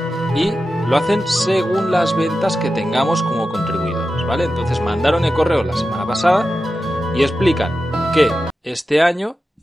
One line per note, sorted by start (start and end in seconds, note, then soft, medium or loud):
0.00 0.27 B2 medium
0.00 1.40 E3 medium
0.00 2.12 B3 medium
0.00 0.83 C#4 soft
0.00 0.11 E4 medium
0.00 0.12 F#4 soft
0.00 0.11 G#4 medium
0.11 0.47 E4 soft
0.11 0.48 F#4 soft
0.11 0.49 G#4 medium
0.11 0.27 B4 medium
0.11 0.31 B5 loud
0.28 0.82 B2 medium
0.28 0.48 G#4 medium
0.28 0.68 G#5 loud
0.48 0.66 E4 soft
0.48 0.66 F#4 soft
0.48 0.66 G#4 medium
0.48 0.65 G#4 medium
0.66 1.02 E4 soft
0.66 1.02 F#4 soft
0.66 1.03 G#4 medium
0.66 0.86 A4 medium
0.66 0.84 A5 medium
0.83 1.43 B2 medium
0.83 1.21 B4 medium
0.83 1.19 B5 loud
1.02 1.20 E4 medium
1.02 1.20 F#4 soft
1.02 1.20 G#4 medium
1.19 3.77 E4 soft
1.19 3.64 F#4 soft
1.19 1.43 G#4 medium
1.19 1.38 B4 medium
1.19 1.37 B5 loud
1.36 3.58 A2 medium
1.36 1.79 A3 medium
1.36 1.57 C#5 medium
1.36 1.57 C#6 loud
1.36 1.40 D#6 loud
1.56 1.73 G#4 soft
1.56 1.73 A4 soft
1.56 1.74 C#5 medium
1.56 1.77 C#5 medium
1.56 1.64 C#6 medium
1.73 2.11 G#4 soft
1.73 2.12 A4 soft
1.73 2.12 C#5 medium
1.73 1.94 E5 medium
1.73 1.93 E6 medium
1.91 2.46 E3 medium
1.91 2.31 C#5 medium
1.91 2.29 C#6 loud
2.12 2.28 G#4 soft
2.12 2.28 A4 soft
2.12 2.29 C#5 medium
2.28 2.66 G#4 soft
2.28 2.73 A4 soft
2.28 2.46 B4 medium
2.28 2.67 C#5 medium
2.28 2.45 B5 medium
2.44 3.00 E3 medium
2.44 2.68 A4 medium
2.44 2.67 A5 loud
2.66 3.28 A3 soft
2.66 3.04 G#4 medium
2.66 2.84 G#4 soft
2.66 2.85 C#5 medium
2.66 2.85 G#5 medium
2.84 3.22 G#4 soft
2.84 3.22 A4 soft
2.84 3.22 C#5 soft
2.84 3.01 B5 medium
3.00 3.57 E3 medium
3.00 3.44 C#5 medium
3.00 3.42 C#6 loud
3.22 3.39 G#4 medium
3.22 3.39 A4 soft
3.22 3.40 C#5 medium
3.39 3.78 G#4 soft
3.39 3.85 A4 soft
3.39 5.32 C#5 medium
3.54 5.77 E2 medium
3.54 4.16 E3 medium
3.54 3.91 E5 medium
3.54 3.89 E6 loud
3.77 3.95 E4 soft
3.77 3.96 F#4 soft
3.77 3.96 G#4 medium
3.88 4.10 C#6 medium
3.88 3.93 D#6 medium
3.93 4.30 E4 soft
3.93 4.32 F#4 soft
3.93 4.35 G#4 medium
3.93 4.09 C#5 medium
4.09 4.65 B2 medium
4.09 4.65 B4 medium
4.09 4.43 B5 medium
4.30 4.49 E4 soft
4.30 4.49 F#4 soft
4.35 4.50 G#4 medium
4.44 4.64 B5 medium
4.49 4.86 E4 soft
4.49 4.86 F#4 soft
4.49 4.87 G#4 medium
4.62 4.70 B4 medium
4.62 4.98 G#5 loud
4.67 5.19 B2 medium
4.67 5.04 G#4 medium
4.86 5.03 E4 soft
4.86 5.03 F#4 soft
4.86 5.04 G#4 medium
4.99 5.20 A4 medium
4.99 5.16 A5 medium
5.03 5.39 E4 soft
5.03 5.40 F#4 soft
5.03 5.41 G#4 medium
5.16 5.80 B2 medium
5.16 5.47 B5 loud
5.20 5.55 B4 medium
5.40 5.56 E4 soft
5.40 5.57 F#4 soft
5.40 5.57 G#4 medium
5.57 7.04 E4 soft
5.57 8.01 F#4 soft
5.57 5.81 G#4 medium
5.72 6.85 A2 medium
5.72 6.17 A3 medium
5.72 5.94 C#5 medium
5.72 5.91 C#6 loud
5.91 6.11 G#4 soft
5.91 6.10 C#6 medium
5.96 6.11 A4 soft
5.96 6.12 C#5 soft
6.09 6.48 G#4 soft
6.09 6.49 A4 soft
6.09 6.50 C#5 medium
6.09 6.31 E5 medium
6.09 6.19 E6 medium
6.20 6.27 D#6 medium
6.25 6.63 C#6 loud
6.30 6.82 E3 medium
6.30 6.68 C#5 medium
6.49 6.67 G#4 soft
6.49 6.67 A4 soft
6.49 6.68 C#5 medium
6.64 7.05 G#4 soft
6.64 7.11 A4 soft
6.64 6.86 B4 medium
6.64 6.70 B5 medium
6.68 8.50 C#5 soft
6.82 7.91 E2 medium
6.82 7.44 E3 medium
6.82 7.03 C#5 medium
6.82 7.01 C#6 loud
7.02 7.20 E4 soft
7.02 7.21 G#4 soft
7.02 7.20 B4 medium
7.02 7.22 B4 medium
7.02 7.21 B5 medium
7.20 7.59 E4 soft
7.20 7.60 G#4 soft
7.20 7.60 B4 soft
7.20 7.40 C#5 medium
7.20 7.39 C#6 medium
7.37 7.99 B2 medium
7.37 7.93 B4 medium
7.37 7.92 B5 medium
7.60 7.76 E4 medium
7.60 7.77 G#4 soft
7.60 7.77 B4 soft
7.77 8.14 E4 soft
7.77 8.15 G#4 soft
7.77 8.50 B4 medium
7.92 8.50 E2 medium
7.92 8.50 E3 medium
7.92 8.28 E4 medium
7.92 7.98 F#5 medium
7.92 8.31 E6 loud
7.97 8.32 E5 loud
8.15 8.31 E4 soft
8.15 8.32 F#4 soft
8.15 8.32 G#4 medium
8.29 8.47 C#4 medium
8.29 8.50 E4 medium
8.29 8.50 F#4 soft
8.29 8.50 G#4 medium
8.29 8.50 C#5 medium
8.29 8.46 C#6 loud
8.47 8.50 B3 medium
8.47 8.50 B5 loud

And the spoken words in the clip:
y lo hacen según las ventas que tengamos como contribuidores, ¿vale? Entonces mandaron el correo la semana pasada y explican que este año,